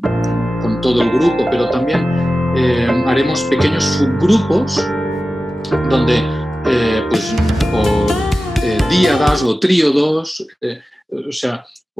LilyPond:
<<
  \new Staff \with { instrumentName = "Hollow-body jazz guitar" } { \time 4/4 \key bes \major \tempo 4 = 127 r1 | r1 | r1 | r2. f'4 |
f'8 a'8 g'4 f'8 a'8 g'4 | }
  \new Staff \with { instrumentName = "Felt piano" } { \time 4/4 \key bes \major << { r2 r8 g''8 f''8 c''8~ | c''8 r2. r8 | r1 | r1 |
r1 | } \\ { <d' f' bes' c''>4. r8 <d' f' bes' c''>4. r8 | <c' f' a' c''>4. r8 <c' f' a' c''>4. <d' g' a' bes'>8~ | <d' g' a' bes'>4 r4 <d' g' a' bes'>4. r8 | <ees' f' g' bes'>4. r8 <ees' f' g' bes'>4. r8 |
<c' d' f' bes'>4. r4 <c' d' f' bes'>4 r8 | } >> }
  \new Staff \with { instrumentName = "Felt piano" } { \clef bass \time 4/4 \key bes \major <bes,, bes,>1 | <f,, f,>2.~ <f,, f,>8 <g,, g,>8~ | <g,, g,>2.~ <g,, g,>8 r8 | <ees, ees>1 |
<bes,, bes,>1 | }
  \new DrumStaff \with { instrumentName = "Drums" } \drummode { \time 4/4 r4 r4 r4 r4 | r4 r4 r4 r4 | r4 r4 r4 r4 | r4 r4 r4 sn8 toml16 tomfh16 |
<hh bd>8 hh8 hh8 <hh bd>8 <hh bd>8 <hh bd>8 hh8 <hh bd>8 | }
>>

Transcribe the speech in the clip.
con todo el grupo, pero también em, haremos pequeños subgrupos donde eh, pues por eh, díadas o tríodos, eh, o sea,